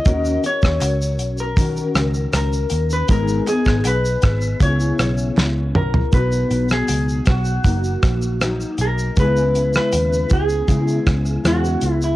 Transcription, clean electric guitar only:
0.00 0.46 D#5 loud
0.46 1.40 C#5 loud
1.40 2.34 A#4 medium
2.35 2.92 A#4 medium
2.93 3.11 B4 medium
3.11 3.45 A#4 loud
3.48 3.83 G#4 medium
3.87 4.62 B4 loud
4.63 5.72 C#5 medium
5.76 6.14 A#4 medium
6.14 6.72 B4 loud
6.72 7.24 G#4 medium
7.30 8.38 F#4 medium
8.81 9.15 A#4 medium
9.20 9.75 B4 loud
9.76 10.33 B4 loud
10.33 11.47 G#4 loud
11.47 11.92 F#4 medium
11.92 12.04 E4 medium
12.04 12.16 E4 medium

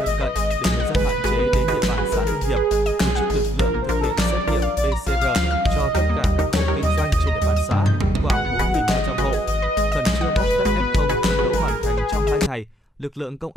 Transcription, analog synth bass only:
0.06 0.27 G#1 loud
0.36 0.56 G#1 loud
0.65 0.86 B1 medium
0.95 1.15 F#1 loud
1.24 1.45 G#1 loud
1.53 1.74 G#1 loud
1.83 2.03 G#1 loud
2.12 2.33 G#1 loud
2.42 2.62 G#1 loud
2.71 2.92 G#1 loud
3.01 3.21 B1 medium
3.30 3.61 G#1 medium
3.59 3.80 A#1 loud
3.89 4.09 A#1 loud
4.18 4.39 A#1 loud
4.48 4.68 A#1 loud
4.77 4.98 A#1 loud
5.07 5.27 A#1 loud
5.36 5.56 D2 medium
5.65 5.86 C2 medium
5.95 6.15 D#2 loud
6.24 6.45 D#2 loud
6.53 6.74 D#2 loud
6.83 7.03 D#2 loud
7.12 7.33 D#2 loud
7.42 7.62 D#2 loud
7.71 8.02 G2 loud
8.00 8.21 G1 medium
8.30 8.51 G#1 loud
8.59 8.80 G#1 loud
8.89 9.09 G#1 loud
9.18 9.39 G#1 loud
9.48 9.68 G#1 loud
9.77 9.98 G#1 loud
10.06 10.27 B1 medium
10.36 10.57 F#1 loud
10.65 10.86 G#1 loud
10.95 11.15 G#1 loud
11.24 11.45 G#1 loud
11.53 11.74 G#1 loud
11.83 12.03 G#1 loud
12.12 12.33 G#1 loud
12.42 12.47 B1 loud

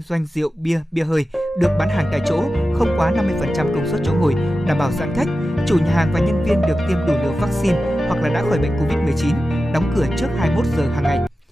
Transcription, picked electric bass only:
1.64 2.51 G1 medium
2.56 3.76 D2 medium
3.76 4.05 F1 medium
4.07 4.97 G1 loud
4.97 5.55 D2 medium
5.57 5.86 G1 medium
5.88 6.20 G1 medium
6.18 6.47 D2 medium
6.49 7.36 D#2 medium
7.39 8.56 A#1 medium
8.60 8.89 D2 medium
8.90 9.77 D#2 medium
9.82 10.39 A#1 medium
10.43 10.71 D#2 medium
10.73 11.02 D#2 medium
11.03 11.27 F1 medium

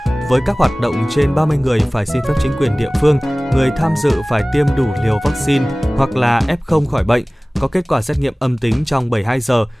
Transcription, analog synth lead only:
0.07 0.38 A5 loud
0.36 0.66 B5 loud
0.64 1.50 C#6 loud
2.09 2.23 E5 medium
2.24 2.63 C#5 medium
2.66 3.26 F#5 loud
3.24 3.83 F5 loud
3.82 4.12 A#5 loud
4.11 4.39 G#5 loud
4.40 5.65 F#5 loud
5.65 6.37 F5 loud

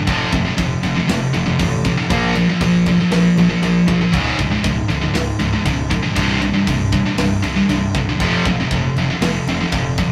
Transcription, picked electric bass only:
0.07 0.24 F1 medium
0.32 0.49 F1 loud
0.58 0.75 F1 loud
0.83 1.00 F1 medium
1.09 1.25 F1 medium
1.34 1.51 F1 medium
1.60 1.93 A1 medium
2.10 2.44 A#1 loud
2.61 2.94 A#1 medium
3.11 3.28 A#1 medium
3.36 3.53 A#1 medium
3.62 3.79 A#1 loud
3.88 4.05 A#1 medium
4.13 4.30 C#1 medium
4.39 4.56 C#1 medium
4.64 4.81 C#1 medium
4.90 5.06 C#1 medium
5.14 5.31 C#1 medium
5.40 5.57 C#1 medium
5.66 5.99 C#1 loud
6.16 6.50 C1 medium
6.67 7.01 C1 medium
7.17 7.34 C1 medium
7.43 7.60 C1 medium
7.68 7.85 C1 medium
7.95 8.11 C1 medium
8.20 8.37 F1 loud
8.45 8.62 F1 medium
8.71 8.88 F1 medium
8.96 9.13 F1 medium
9.21 9.38 F1 loud
9.47 9.64 F1 loud
9.72 10.06 F1 loud

